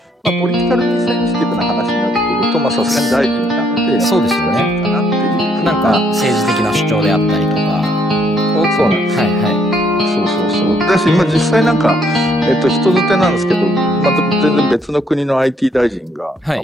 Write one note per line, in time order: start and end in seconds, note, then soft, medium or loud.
0.26 2.42 F3 medium
0.54 1.07 A#3 soft
0.81 1.34 D4 soft
1.07 1.61 A#3 soft
1.35 1.88 D4 soft
1.61 2.42 A#3 soft
1.88 2.96 D4 soft
2.16 2.48 G#4 medium
2.43 2.69 A#3 medium
2.70 3.22 A#3 soft
2.97 3.49 D4 soft
3.23 3.76 A#3 soft
3.50 4.03 D4 soft
3.77 4.64 A#3 medium
4.04 4.64 D4 soft
4.31 4.64 G4 medium
4.58 6.75 F3 medium
4.85 5.39 G#3 soft
5.12 5.66 C4 soft
5.39 5.93 G#3 soft
5.66 6.21 C4 medium
5.93 7.02 G#3 medium
6.21 7.29 C4 soft
6.48 6.80 F4 medium
6.75 8.91 D#3 medium
7.02 7.56 G#3 soft
7.29 7.82 C4 soft
7.56 8.10 G#3 soft
7.83 8.36 C4 soft
8.10 9.18 G#3 medium
8.37 8.97 C4 medium
8.64 8.97 G4 medium
8.91 11.07 F3 medium
9.19 9.98 G#3 medium
9.46 10.26 D4 soft
9.73 10.79 F4 medium
10.00 10.52 G#3 medium
10.26 11.61 D4 medium
10.53 11.13 G#3 medium
10.81 11.13 F4 medium
11.07 13.22 D#3 medium
11.35 12.14 A#3 medium
11.62 12.41 D4 soft
11.89 12.02 F4 soft
12.02 12.95 G4 soft
12.15 12.68 A#3 medium
12.42 13.29 D4 medium
12.69 13.29 A#3 medium
12.96 13.29 G4 medium
13.23 14.73 F3 medium
13.50 14.31 G#3 medium
13.77 14.58 C4 medium
14.04 14.73 F4 medium
14.32 14.73 G#3 medium
14.59 14.73 C4 medium